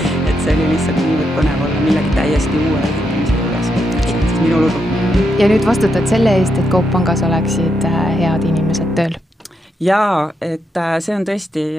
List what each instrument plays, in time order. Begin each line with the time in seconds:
0.03 fingered electric bass F1, distorted electric guitar F2 C3 F3, snare, open hi-hat
0.26 fingered electric bass F1, distorted electric guitar F2 C3 F3, kick
0.49 fingered electric bass F1, distorted electric guitar F2 C3 F3, kick, open hi-hat
0.72 distorted electric guitar F2 C3 F3
0.96 fingered electric bass F2, distorted electric guitar F2 C3 F3, snare, open hi-hat
1.18 fingered electric bass F2, distorted electric guitar F2 C3 F3
1.42 fingered electric bass C1, distorted electric guitar C2 G2 C3, kick, open hi-hat
1.65 fingered electric bass C1, distorted electric guitar C2 G2 C3
1.88 fingered electric bass G1, distorted electric guitar C2 G2 C3, snare, open hi-hat
2.12 distorted electric guitar C2 G2 C3, fingered electric bass C2, kick
2.34 fingered electric bass C1, distorted electric guitar C2 G2 C3, kick, open hi-hat
2.57 fingered electric bass C1, distorted electric guitar C2 G2 C3
2.81 fingered electric bass C1, distorted electric guitar C2 G2 C3, snare, open hi-hat
3.04 fingered electric bass A1, distorted electric guitar C2 G2 C3
3.28 fingered electric bass A#1, distorted electric guitar A#2 F3 A#3, kick, open hi-hat
3.49 fingered electric bass A#1, distorted electric guitar A#2 F3 A#3
3.72 fingered electric bass A#1, distorted electric guitar A#2 F3 A#3, open hi-hat
3.77 snare
3.96 fingered electric bass A#1, distorted electric guitar A#2 F3 A#3, kick
4.19 fingered electric bass A#1, distorted electric guitar A#2 F3 A#3, kick, open hi-hat
4.43 distorted electric guitar A#2 F3 A#3
4.65 fingered electric bass A#1, distorted electric guitar A#2 F3 A#3, snare, open hi-hat
4.69 distorted electric guitar A#2 F3
4.90 fingered electric bass A#1, distorted electric guitar A#2 F3 A#3
5.11 fingered electric bass C1, distorted electric guitar C2 G2 C3 G3 E4, kick
5.15 distorted electric guitar G2 C3, electric slide guitar G4, snare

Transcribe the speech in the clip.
et see oli lihtsalt niivõrd põnev olla millegi täiesti uue ehitamise juures, et see on siis minu lugu mm,. ja nüüd vastutad selle eest, et Coop Pangas oleksid äh, head inimesed tööl? jaa, et äh, see on tõesti